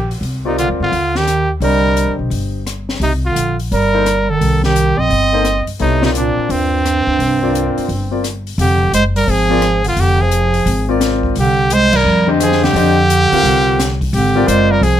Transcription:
Already playing: upright bass A#1, bass clarinet D#3, trumpet G4
0.11 open hi-hat
0.21 upright bass C2, open hi-hat
0.45 bass clarinet C3, grand piano C4 F4 A#4 D5, trumpet D#4
0.58 bass clarinet D3, trumpet F4, closed hi-hat
0.69 upright bass D#2
0.80 upright bass G2, bass clarinet D3, trumpet F4
0.92 upright bass D#2, open hi-hat
1.15 bass clarinet D#3, trumpet G4, snare
1.27 cross-stick, closed hi-hat
1.60 upright bass C2, grand piano D3 G4 C5 D#5, bass clarinet G3, trumpet A#4, open hi-hat
1.97 closed hi-hat
2.07 upright bass D2
2.19 upright bass B1
2.30 upright bass G1, open hi-hat
2.67 cross-stick, closed hi-hat
2.89 snare
3.00 upright bass C2, bass clarinet C3, trumpet D#4, open hi-hat
3.25 bass clarinet D3, trumpet F4
3.36 upright bass A#1, closed hi-hat
3.59 open hi-hat
3.71 upright bass G1, bass clarinet G3, trumpet A#4, open hi-hat
3.94 grand piano A#3 D#4 A4 C5
4.06 cross-stick, closed hi-hat
4.30 bass clarinet D#3, trumpet A4
4.41 upright bass C2, open hi-hat
4.63 bass clarinet D#3, trumpet G4, snare
4.76 closed hi-hat
4.98 upright bass A#1, bass clarinet C4, trumpet D#5
5.10 upright bass G1, open hi-hat
5.33 grand piano A#3 D#4 A4 C5
5.45 cross-stick, closed hi-hat
5.67 muted upright bass stroke, open hi-hat
5.79 upright bass C2, bass clarinet C3, grand piano B3 E4 A4 C#5, trumpet D#4, open hi-hat
6.01 bass clarinet C3, grand piano C4 F4 A#4 D5, trumpet D#4, snare
6.15 bass clarinet A#2, trumpet D4, closed hi-hat
6.37 muted upright bass stroke
6.49 upright bass D#2, bass clarinet G2, trumpet C4, open hi-hat
6.85 cross-stick, closed hi-hat
7.07 upright bass D2
7.19 upright bass C2, open hi-hat
7.42 grand piano C4 F4 A#4 D5
7.55 closed hi-hat
7.78 muted upright bass stroke, open hi-hat
7.88 upright bass G1, open hi-hat
8.11 grand piano C4 F4 A#4 D5
8.24 cross-stick, closed hi-hat
8.47 open hi-hat
8.58 upright bass F1, bass clarinet D3, trumpet G4, open hi-hat
8.93 upright bass F#1, bass clarinet G#3, trumpet C5, closed hi-hat
9.15 bass clarinet G3, trumpet A#4, open hi-hat
9.28 upright bass G#1, bass clarinet F3, trumpet G#4, open hi-hat
9.49 grand piano C4 F4 A#4 D5
9.62 cross-stick, closed hi-hat
9.84 bass clarinet D3, trumpet F4, open hi-hat
9.96 upright bass F1, bass clarinet D3, trumpet G4, open hi-hat
10.21 bass clarinet F3, trumpet G#4
10.31 closed hi-hat
10.54 open hi-hat
10.66 upright bass G#1, open hi-hat
10.89 grand piano C4 F4 A#4 D5
11.01 cross-stick, snare, closed hi-hat
11.23 kick
11.35 upright bass C2, bass clarinet D3, trumpet G4, open hi-hat
11.70 bass clarinet G#3, trumpet C5, closed hi-hat
11.93 bass clarinet G3, trumpet A#4, kick, crash
12.05 upright bass F2
12.27 grand piano D3 G4 C5 D#5
12.40 bass clarinet F3, trumpet G#4, cross-stick, closed hi-hat
12.52 snare
12.63 bass clarinet D3, trumpet G4, snare, open hi-hat
12.73 upright bass F2, grand piano D4 G4 C5 D#5, open hi-hat
13.10 closed hi-hat
13.32 upright bass D#2, grand piano C4 F4 A#4 F5, open hi-hat
13.43 upright bass C2, open hi-hat
13.79 cross-stick, snare, closed hi-hat
14.01 kick, open hi-hat
14.13 upright bass G#1, bass clarinet D3, trumpet G4, open hi-hat
14.35 grand piano C4 F4 A#4 D5
14.47 upright bass F#1, bass clarinet G#3, trumpet C5, closed hi-hat
14.71 bass clarinet G3, trumpet A#4
14.81 upright bass C2, bass clarinet F3, trumpet G#4, open hi-hat

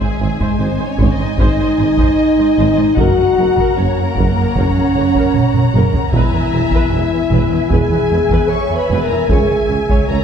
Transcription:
Already playing: french horn section G#3, violin section G#4 G#5, viola section E5
0.00 cello section G#2, viola section C5
0.19 double bass section G#1, tuba G#1, cello section G#2, viola section C5
0.40 cello section G#2, viola section C5, taiko
0.59 tuba G#1, double bass section G#1, cello section G#2, french horn section C4, viola section C5 D#5, violin section C5
0.79 cello section G#2, viola section C5
0.86 french horn section C#4, violin section C#5
0.98 tuba G#1, double bass section G#1, cello section G#2, viola section C5, taiko
1.12 french horn section D#4, violin section D#5
1.18 cello section G#2, viola section C5
1.38 tuba G#1, double bass section G#1, cello section G#2, french horn section D#4, viola section C5, violin section D#5, taiko
1.58 cello section G#2, viola section C5
1.78 tuba G#1, double bass section G#1, cello section G#2, viola section C5
1.98 cello section G#2, viola section C5, taiko
2.37 cello section G#2, viola section C5
2.57 tuba G#1, double bass section G#1, cello section G#2, viola section C5
2.77 cello section G#2, viola section C5
2.96 tuba F#1, double bass section F#1, cello section F#2, french horn section F#4, viola section A#4, violin section F#5 A#5, taiko
3.17 cello section F#2, viola section A#4
3.36 tuba F#1, double bass section F#1, cello section F#2, viola section A#4
3.56 cello section F#2, viola section A#4, taiko
3.77 tuba F#1, double bass section F#1, cello section F#2, french horn section C#4, viola section A#4 C#5, violin section C#5
3.96 cello section F#2, viola section A#4
4.03 french horn section A#3, violin section A#4
4.16 double bass section F#1, tuba F#1, cello section F#2, viola section A#4, taiko
4.30 french horn section A#3, violin section A#4
4.36 cello section F#2, viola section A#4
4.55 tuba F#1, double bass section F#1, cello section F#2, french horn section C#4, viola section A#4, violin section C#5, taiko
4.76 cello section F#2, viola section A#4
4.95 tuba F#1, double bass section F#1, cello section F#2, viola section A#4
5.14 cello section F#2, viola section A#4, taiko
5.34 taiko mid
5.54 cello section F#2, viola section A#4, taiko mid
5.73 tuba F#1, double bass section F#1, cello section F#2, viola section A#4, taiko mid
5.93 cello section F#2, viola section A#4, taiko low
6.12 tuba E1, double bass section E1, cello section E2, french horn section E4, viola section B4 E5, violin section E5 G#5, taiko
6.32 cello section E2, viola section B4
6.51 tuba E1, double bass section E1, cello section E2, viola section B4
6.71 cello section E2, viola section B4, taiko
6.91 double bass section E1, tuba E1, cello section E2, viola section B4, violin section G#5
7.10 cello section E2, viola section B4
7.30 tuba E1, double bass section E1, cello section E2, viola section B4, taiko
7.50 cello section E2, viola section B4
7.70 double bass section E1, tuba E1, cello section E2, french horn section G#4, viola section B4, violin section G#5, taiko
7.90 cello section E2, viola section B4
8.10 double bass section E1, tuba E1, cello section E2, viola section B4
8.29 cello section E2, viola section B4, taiko
8.49 french horn section C#5, violin section C#6
8.69 cello section E2, viola section B4
8.76 french horn section B4, violin section B5
8.90 double bass section E1, tuba E1, cello section E2, viola section B4
9.02 french horn section A#4, violin section A#5
9.10 cello section E2, viola section B4
9.29 double bass section C#2, tuba C#2, cello section C#2, french horn section G#4, viola section C#5, violin section G#5, taiko
9.49 cello section C#2, viola section C#5
9.68 double bass section C#2, cello section C#2, tuba C#2, viola section C#5
9.89 cello section C#2, viola section C#5, taiko
10.08 double bass section C#2, cello section C#2, tuba C#2, french horn section A#4, viola section C#5, violin section A#5

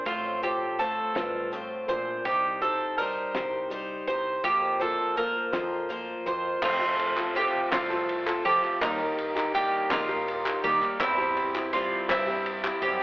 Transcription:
0.05 fretless electric bass A1, steel-string acoustic guitar A2 A3 C4 F4 C5, mandolin F4, kick, closed hi-hat
0.42 steel-string acoustic guitar C4 F4 A4 C5, mandolin G4, closed hi-hat
0.79 steel-string acoustic guitar A3 C4 F4 C5, mandolin A4, closed hi-hat
1.15 fretless electric bass A1, steel-string acoustic guitar G2 A3 C4 F4 C5, snare, closed hi-hat
1.52 steel-string acoustic guitar A2 A3 C4 F4 C5, closed hi-hat
1.88 fretless electric bass A#1, steel-string acoustic guitar A#2 C4 F4 C5, mandolin C5, closed hi-hat
2.25 fretless electric bass C2, steel-string acoustic guitar C3 G3 D#4 G4 C5, mandolin G4, kick, closed hi-hat
2.61 steel-string acoustic guitar D#4 G4 C5, mandolin A4, closed hi-hat
2.98 steel-string acoustic guitar G3 D#4 G4 C5, mandolin A#4, closed hi-hat
3.35 fretless electric bass C2, steel-string acoustic guitar C3 G3 D#4 G4 C5, snare, closed hi-hat
3.70 steel-string acoustic guitar G3 D#4 G4 C5, closed hi-hat
4.07 fretless electric bass C2, steel-string acoustic guitar D#4 G4 C5, mandolin C5, closed hi-hat
4.44 fretless electric bass F2, steel-string acoustic guitar F3 A#3 F4 C5, mandolin G4, kick, closed hi-hat
4.80 steel-string acoustic guitar A#3 F4 C5, mandolin A4, closed hi-hat
5.16 steel-string acoustic guitar F3 A#3 F4 C5, mandolin A#4, closed hi-hat
5.53 fretless electric bass F2, steel-string acoustic guitar F3 A#3 F4 C5, snare, closed hi-hat
5.89 steel-string acoustic guitar F3 A#3 F4 C5, closed hi-hat
6.26 fretless electric bass F2, steel-string acoustic guitar A#3 F4 C5, mandolin C5, closed hi-hat
6.62 upright piano F1 F2 A3 C4 F4 C5, fretless electric bass F2, steel-string acoustic guitar F3 C4 F4 A4, mandolin F4, kick, clap, crash
6.79 steel-string acoustic guitar C4 F4 A4
7.00 ride
7.17 steel-string acoustic guitar C4 F4 A4, clap
7.35 steel-string acoustic guitar F3 C4 F4 A4, mandolin G4, clap, ride
7.71 fretless electric bass C2, steel-string acoustic guitar F3 C4 F4 A4, upright piano A3 C4 F4 C5, mandolin F4, snare, clap, ride
7.90 steel-string acoustic guitar C4 F4 A4, clap
8.09 ride
8.26 steel-string acoustic guitar C4 F4 A4, clap
8.45 fretless electric bass F3, steel-string acoustic guitar F3 C4 F4 A4, mandolin G4, ride
8.64 clap
8.81 upright piano D#2 D#3 G3 A#3 D#4 A#4, fretless electric bass D#2, steel-string acoustic guitar D#3 G3 A#3 D#4 G4, mandolin D#4, kick, clap, ride
8.99 steel-string acoustic guitar A#3 D#4 G4
9.18 ride
9.35 steel-string acoustic guitar A#3 D#4 G4, clap
9.54 steel-string acoustic guitar G3 A#3 D#4 G4, mandolin G4, clap, ride
9.90 fretless electric bass A#1, steel-string acoustic guitar D#3 G3 A#3 D#4 G4, upright piano G3 A#3 D#4 A#4, mandolin F4, snare, clap, ride
10.09 steel-string acoustic guitar A#3 D#4 G4, clap
10.28 ride
10.45 steel-string acoustic guitar A#3 D#4 G4, clap
10.63 fretless electric bass D#3, steel-string acoustic guitar G3 A#3 D#4 G4, mandolin G4, ride
10.82 clap
11.00 upright piano E2 C3 G3 C4 E4 C5, fretless electric bass E2, steel-string acoustic guitar E3 G3 C4 E4 G4, mandolin E4, kick, clap, ride
11.18 steel-string acoustic guitar C4 E4 G4
11.37 ride
11.54 steel-string acoustic guitar C4 E4 G4, clap
11.73 steel-string acoustic guitar G3 C4 E4 G4, mandolin F4, clap, ride
12.09 fretless electric bass G2, steel-string acoustic guitar E3 G3 C4 E4 G4, upright piano G3 C4 E4 C5, mandolin E4, snare, clap, ride
12.27 steel-string acoustic guitar C4 E4 G4, clap
12.46 ride
12.64 steel-string acoustic guitar C4 E4 G4, clap
12.82 fretless electric bass F#2, steel-string acoustic guitar G3 C4 E4, mandolin G4, ride
12.86 steel-string acoustic guitar G4

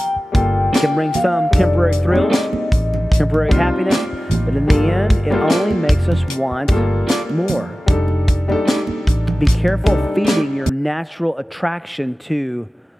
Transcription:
Already playing: grand piano G3 A#3 F4 G4 A4, vibraphone G5
0.16 muted fingered electric bass stroke
0.32 fingered electric bass G1, grand piano G3 A#3 F4 A4, vibraphone G5, kick, closed hi-hat, high conga
0.73 clean electric guitar A#3 F4 A4 D5, snare, closed hi-hat, high conga
1.14 vibraphone F5, closed hi-hat, high conga, low conga
1.51 fingered electric bass F1, grand piano G3 D4 D#4, vibraphone D5, kick, closed hi-hat, low conga
1.55 grand piano A4
1.92 closed hi-hat
2.11 grand piano G3 C4 D#4
2.15 grand piano G#4, high conga
2.21 grand piano A4
2.30 clean electric guitar A3 D#4 G4 D5, vibraphone D#5, snare, closed hi-hat
2.53 muted fingered electric bass stroke, muted conga, high conga
2.72 fingered electric bass A1, kick, closed hi-hat
2.94 low conga
3.12 fingered electric bass A1, kick, closed hi-hat
3.34 muted conga
3.48 fingered electric bass C2, grand piano G3 C4 D#4 F4, kick, closed hi-hat, high conga
3.89 clean electric guitar A3 D#4 G4 D5, snare, closed hi-hat, high conga
4.13 muted fingered electric bass stroke
4.30 fingered electric bass A1, closed hi-hat, high conga, low conga
4.67 fingered electric bass G1, grand piano G3 A#3 F4 A4, kick, closed hi-hat, low conga
5.10 kick, closed hi-hat
5.30 grand piano G3 A#3 F4 A4, high conga
5.48 clean electric guitar A#3 F4 A4 D5, snare, closed hi-hat, muted conga
5.71 muted fingered electric bass stroke, high conga
5.89 fingered electric bass F1, kick, closed hi-hat
6.12 low conga
6.28 closed hi-hat, muted conga
6.51 muted fingered electric bass stroke
6.68 fingered electric bass G1, grand piano G3 A3 F4, kick, closed hi-hat, high conga
6.72 grand piano A4
6.76 grand piano A#3
7.07 clean electric guitar A#3 F4 A4 D5, snare, closed hi-hat, muted conga, high conga
7.29 muted conga
7.48 closed hi-hat, high conga, low conga
7.86 fingered electric bass F1, grand piano G3 D4 D#4, kick, closed hi-hat, low conga
7.90 grand piano A4
8.08 muted conga
8.28 kick, closed hi-hat
8.48 grand piano G3 D4 D#4 A4, high conga
8.66 clean electric guitar A3 D#4 G4 D5, snare, closed hi-hat
8.87 muted fingered electric bass stroke, high conga
9.07 fingered electric bass A1, kick, closed hi-hat
9.28 low conga
9.45 fingered electric bass A1, kick, closed hi-hat, muted conga
9.68 muted conga
9.84 fingered electric bass C2, grand piano G3 D4 D#4, kick, closed hi-hat, high conga
9.88 grand piano A4
10.25 clean electric guitar A3 D#4 G4 D5, snare, closed hi-hat, high conga
10.66 closed hi-hat, high conga, low conga

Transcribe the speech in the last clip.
It can bring some temporary thrills, temporary happiness, but in the end, it only makes us want more. Be careful feeding your natural attraction to